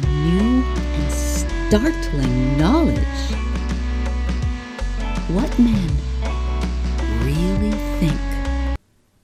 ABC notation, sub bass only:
X:1
M:4/4
L:1/8
Q:"Swing 16ths" 1/4=82
K:Bm
V:1 name="Sub bass" clef=bass
B,,,4 F,,,3 B,,, | B,,,4 z F,,,3 | B,,,4 F,,,3 B,,, |]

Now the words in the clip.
new and startling knowledge. What men really think